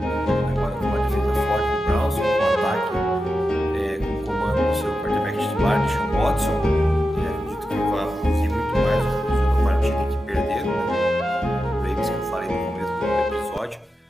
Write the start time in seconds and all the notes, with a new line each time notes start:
Already playing: D#2
0.01 G#3 C4 D#4 G#4
0.05 A#4
0.26 F1 F3 G#3 C4 F4 G#4 C5
0.56 G#4
0.74 A#4
0.81 C2 G#3 C4 F4 G#4
1.11 G#3 C4 F4 G#4
1.34 C#2 C#3 G#3 C#4 F4 G#4
1.87 D#2 G#3 C#4 F4 G#4
2.16 G#3 C#4 F4 G#4
2.21 C5
2.39 F#2 F#3 C#4 F#4 A#4 C#5
2.56 G#4
2.74 A#4
2.91 F2 F#3 C#4 F#4
2.96 F#4 A#4
3.20 G4
3.24 F#3 C#4 F#4 A#4
3.48 D#2 D#3 A#3 D#4 G4 A#4
4.00 A#1 A#3 D#4 G4 A#4
4.28 A#4
4.53 D#2 D#3 F#3 C4 D#4 C5
4.58 G#4
4.82 G#4
5.05 G#2 F#3 G#4
5.09 C4 D#4 G#4
5.33 F#3 C4 G#4
5.38 D#4 G#4
5.57 C#2 C#3 G#3 C#4 E4 G#4 A#4
6.08 G#3 G#4
6.12 G#1 C#4 E4 G#4
6.40 G#3 C#4 E4 G#4
6.60 D#3 A#3 G4
6.64 D#2 D#4 G4 A#4
7.14 A#1 A#3 D#4 G#4
7.18 G4 A#4
7.46 G#4
7.52 A#4
7.59 G#4
7.65 A#4
7.70 G#1 G#2 D#3 G#3 C4 D#4 G#4
7.76 G#4
7.85 A#4
7.89 G#4
8.22 D#2 G#3 C4 D#4 G#4
8.51 A#4
8.73 F1 F3 G#3 C4 F4 G#4 C5
9.01 G#4
9.25 C2 G#3 C4 G#4
9.29 F4 G#4
9.54 G#3 G#4
9.58 C4 F4 G#4
9.81 C#2 C#3 G#3 C#4 F4 G#4
10.34 E2 G#3 C#4 F4 G#4
10.63 G#3 C#4 F4 G#4
10.67 A#4
10.87 F2 F3 G#3 C4 F4 G#4 C5
11.21 F5
11.42 C2 G#3 C4 F4 G#4
11.64 A#4
11.73 G#4
11.95 A#1 A#2 F3 A#3 C#4 F4 A#4
12.48 F2 A#3 C#4 F4 A#4
12.78 A#4
13.00 C#2 C#3 G#3 C#4 F4 G#4 C5
13.30 G#4